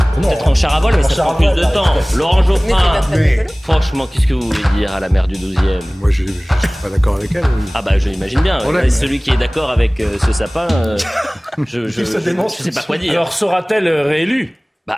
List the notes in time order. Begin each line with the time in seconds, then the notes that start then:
Already playing: A4 D5 G5
0.00 kick, cabasa
0.13 cross-stick, cabasa
0.23 A1, open hi-hat, cabasa
0.36 closed hi-hat, cabasa
0.46 D2, kick, cross-stick, closed hi-hat, cabasa
0.60 cabasa
0.69 A1, open hi-hat, cabasa
0.83 cross-stick, closed hi-hat, cabasa
0.92 kick, clap, closed hi-hat, cabasa
1.06 A1, cabasa
1.16 cross-stick, open hi-hat, cabasa
1.29 closed hi-hat, cabasa
1.39 kick, closed hi-hat, cabasa
1.52 cross-stick, cabasa
1.62 C2, open hi-hat, cabasa
1.76 closed hi-hat, cabasa
1.85 kick, cross-stick, clap, closed hi-hat, cabasa
1.99 cabasa
2.09 A1, open hi-hat, cabasa
2.22 cross-stick, closed hi-hat, cabasa
2.32 A1, kick, closed hi-hat, cabasa
2.46 cabasa
2.55 cross-stick, open hi-hat, cabasa
2.69 E1, closed hi-hat, cabasa
2.78 kick, clap, closed hi-hat, cabasa
2.92 G1, cross-stick, cabasa
3.02 open hi-hat, cabasa
3.15 A2, closed hi-hat, cabasa
3.25 kick
3.48 open hi-hat
3.71 kick, clap
3.95 open hi-hat
4.18 kick
4.41 open hi-hat
4.64 kick, clap
4.88 open hi-hat
5.11 kick
5.34 open hi-hat
5.58 kick, clap
5.81 open hi-hat
6.04 kick
6.27 open hi-hat
6.51 kick, clap
6.74 open hi-hat
6.97 kick
7.20 open hi-hat
7.44 kick, clap
7.67 open hi-hat
7.90 kick
8.13 open hi-hat
8.37 kick, clap
8.60 open hi-hat
8.83 kick
9.06 open hi-hat
9.30 kick, clap
9.53 open hi-hat
9.76 kick
9.99 open hi-hat
10.13 open hi-hat
10.23 kick, clap
10.46 open hi-hat
10.69 snare, floor tom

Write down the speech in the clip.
non, peut-être en- char à vol, mais en ça prend plus de temps. Laurent Geoffrin, Mais- franchement, qu'est-ce que vous voulez dire à la maire du 12e Moi, je ne suis pas d'accord avec elle. Ah bah, je l'imagine bien. Problème. Ouais, Celui qui est d'accord avec euh, ce sapin, euh, je, je sais pas quoi dire. Alors sera-t-elle réélue?